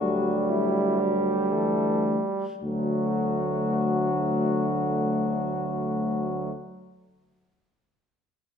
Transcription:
Already playing: D2 F#3 G3 F#4
0.01 G3
0.50 E4
0.99 G4
1.52 E3 A3 A4
2.62 D2 D3 F#3 A3 F#4

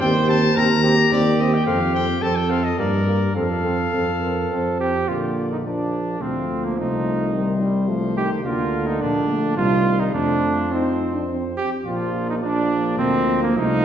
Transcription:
0.00 D#2 C4 G4 C5 G5
0.28 C4 G4 A5
0.55 D#2 C4 G4 A#4 A#5
0.83 C4 G4
1.11 D#2 C4 G4 D5
1.39 C4 G4 D#5
1.54 G5
1.66 F2 C4 A4 F5
1.94 C4 A4 G5
2.22 F2 C4 A4 A5
2.35 G5
2.50 C4 A4 F5
2.64 D#5
2.78 G2 A#3 G4 A#4 D5
3.07 A#3 G4
3.35 F2 C4 A4 F5
3.64 C4 A4
3.93 F2 C4 A4
4.22 C4 A#4
4.50 F2 C4 C5
4.80 C4 G4
5.08 A#1 D3 A#3 F4 D5
5.51 D#4
5.65 F3 A#3 D4 D5
6.20 D2 F3 A3 C4 F5
6.64 A#3
6.77 C2 A3 D#4 C5
7.33 D#3 G3 C5
7.61 G3
7.89 F3 A3
8.17 D#3 G4
8.44 D2 D3 A#3 F4 A#4
8.87 D#4
9.00 A#1 A#3 D4 D5
9.28 A3
9.56 C2 D#3 G3 F4 C5
10.00 D#4
10.13 F2 F3 A3 D4 C5
10.71 C4 D#4
11.14 D4
11.29 C4
11.57 G4
11.85 A#1 F3 A#3 F4 D5
12.29 D#4
12.42 F3 A#3 D4 D5
12.98 D2 C4 D#5
13.43 A#3
13.56 C2 F3 A3 D#4 F5

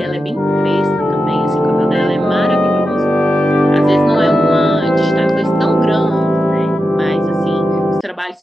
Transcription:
Already playing: C5
0.04 D3
0.35 G1 D3 G3 D4 A#4
0.98 F1 D3 A3 C4 A4
1.93 C5
2.23 F#1 F#3 D#5
2.86 G1 D3 B3 D4 G4
3.82 B4
4.15 G#1 E3 E5
4.79 A1 E3 G3 C4 C5
5.44 E3 G3 C4 A4
6.09 E3 G3 C4 E4
6.77 G1 E3 G3 C4 G4

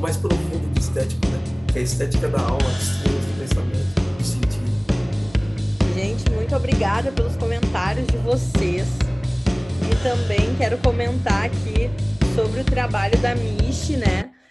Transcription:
0.08 F#1, closed hi-hat
0.30 D#2, kick, snare, closed hi-hat
0.53 E1, closed hi-hat
0.76 E1, kick, closed hi-hat
1.00 E1, closed hi-hat
1.23 E1, kick, snare, closed hi-hat
1.45 E1, closed hi-hat
1.69 B1, kick, closed hi-hat
1.91 B1, closed hi-hat
2.14 B1, kick, snare
2.37 F1, snare
2.48 kick
2.60 F#1, kick, crash
2.81 F#1, open hi-hat
3.05 F#1, kick, snare
3.29 open hi-hat
3.51 F#1, kick
3.73 F#1, open hi-hat
3.97 F#1, kick, snare
4.19 A#1, open hi-hat
4.43 G#1, kick
4.65 G#1, open hi-hat
4.89 B1, kick, snare
5.11 G#1, open hi-hat
5.35 G#1, kick
5.56 G#1, open hi-hat
5.81 G#1, kick, snare
6.02 G#1, open hi-hat
6.26 E1, kick
6.48 E1, open hi-hat
6.72 E1, kick, snare
6.94 open hi-hat
7.17 E1, kick
7.39 E1, open hi-hat
7.63 E1, kick, snare
7.85 C#2, open hi-hat
8.09 B1, kick
8.32 B1, open hi-hat
8.55 D#2, kick, snare
8.77 B1, open hi-hat
9.00 B1, kick
9.23 B1, open hi-hat
9.46 B1, kick, snare
9.69 F1, open hi-hat
9.82 snare
9.91 F#1, kick, crash
10.14 F#1, open hi-hat
10.38 F#1, kick, snare
10.61 open hi-hat
10.84 F#1, kick
11.06 F#1, open hi-hat
11.30 F#1, kick, snare
11.52 G1, snare, open hi-hat
11.75 G#1, kick
11.98 G#1, open hi-hat
12.21 B1, kick, snare
12.43 G#1, open hi-hat
12.67 G#1, kick
12.89 G#1, open hi-hat
13.13 G#1, kick, snare
13.35 G#1, open hi-hat
13.59 E1, kick
13.81 E1, open hi-hat
14.05 E1, kick, snare

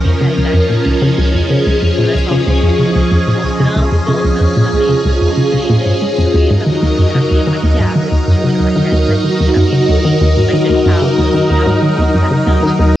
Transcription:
Already playing: F3 C#4 D#4 A#4 D#5
0.05 F2
0.21 C#3
0.37 C#2
0.53 F2
0.70 A#2
0.86 C#2
1.02 C#3
1.18 C#2 G#4
1.34 F2
1.50 C#3
1.66 C#2
1.82 F2
1.99 A#2
2.15 C#2
2.31 C#3
2.47 C#2
2.63 F2
2.79 C#3
2.95 C#2
3.12 F2
3.28 A#2
3.44 C#2
3.60 C#3
3.76 C#2
3.92 F2
4.08 C#3
4.24 C#2
4.41 F2
4.57 A#2
4.73 C#2
4.89 C#3
5.05 C#2
5.21 F2
5.37 C#3
5.53 C#3
5.70 A#2
5.86 G#2
6.02 G#3
6.18 F2
6.34 D#2 F#3 D#4 A#4
6.50 G#2
6.66 D#3
6.82 D#2
6.99 F#2
7.15 C#3
7.31 D#2
7.47 D#3
7.63 D#2
7.79 G#2
7.96 D#3
8.12 D#2
8.28 F#2
8.44 C#3
8.60 D#2
8.76 D#3
8.92 D#2
9.08 G#2
9.24 D#3
9.40 D#2
9.57 F#2
9.73 C#3
9.89 D#2
10.05 D#3
10.21 D#2
10.37 G#2
10.53 D#3
10.69 D#2
10.86 F#2
11.02 C#3
11.18 D#2
11.34 D#3
11.50 D#2
11.66 G#2
11.82 D#3
11.99 D#2
12.15 F#2
12.31 C#3
12.47 D#2
12.63 D#3
12.79 D#2

